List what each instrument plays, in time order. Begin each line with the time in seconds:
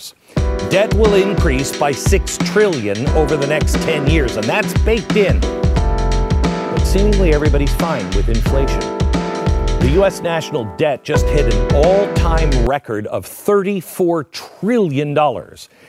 0.36 grand piano G3 B3 E4 F#4 B4, kick, closed hi-hat
0.59 closed hi-hat
0.72 closed hi-hat
0.91 kick, closed hi-hat
1.04 grand piano G3 B3 E4 F#4 B4, cross-stick, snare, closed hi-hat
1.38 kick, closed hi-hat
1.59 closed hi-hat
1.73 closed hi-hat
1.93 closed hi-hat
2.06 kick, closed hi-hat
2.28 closed hi-hat
2.40 cross-stick, snare, closed hi-hat
2.60 closed hi-hat
2.73 closed hi-hat
2.95 closed hi-hat
3.07 grand piano G3 B3 E4 F#4 B4, kick, closed hi-hat
3.28 closed hi-hat
3.42 closed hi-hat
3.61 kick, closed hi-hat
3.73 grand piano G3 B3 E4 F#4 B4, cross-stick, snare, closed hi-hat
4.07 kick, closed hi-hat
4.28 closed hi-hat
4.43 closed hi-hat
4.63 snare, closed hi-hat
4.76 kick, closed hi-hat
4.97 closed hi-hat
5.10 cross-stick, snare, closed hi-hat
5.29 kick, closed hi-hat
5.42 grand piano G3 B3 E4 F#4 B4, closed hi-hat
5.63 kick, closed hi-hat
5.76 sub bass F1, grand piano G3 B3 E4 F4 A4, kick, closed hi-hat
5.98 closed hi-hat
6.12 closed hi-hat
6.30 kick, closed hi-hat
6.43 grand piano G3 B3 E4 F4 A4, cross-stick, snare, closed hi-hat
6.77 sub bass G1, kick, closed hi-hat
6.98 closed hi-hat
7.12 closed hi-hat
7.32 closed hi-hat
7.45 sub bass E1, kick, closed hi-hat
7.67 closed hi-hat
7.80 cross-stick, snare, closed hi-hat
8.00 closed hi-hat
8.12 sub bass E1, closed hi-hat
8.35 closed hi-hat
8.46 sub bass F1, grand piano G3 B3 E4 F4 A4, kick, closed hi-hat
8.68 closed hi-hat
8.81 closed hi-hat
9.00 kick, closed hi-hat
9.13 grand piano G3 B3 E4 F4 A4, cross-stick, snare, closed hi-hat
9.35 closed hi-hat
9.46 sub bass E1, kick, closed hi-hat
9.68 closed hi-hat
9.81 kick, snare
11.14 sub bass E1, grand piano G3 B3 E4 F#4 B4, upright piano B4, kick, closed hi-hat
11.38 closed hi-hat
11.51 closed hi-hat
11.69 upright piano A4, kick, closed hi-hat
11.83 grand piano G3 B3 E4 B4 F#5, cross-stick, snare, closed hi-hat
12.16 sub bass F#1, kick, closed hi-hat
12.38 closed hi-hat
12.52 closed hi-hat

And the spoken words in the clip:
Debt will increase by 6 trillion over the next 10 years and that's baked in. But seemingly everybody's fine with inflation. The US national debt just hit an all-time record of 34 trillion dollars.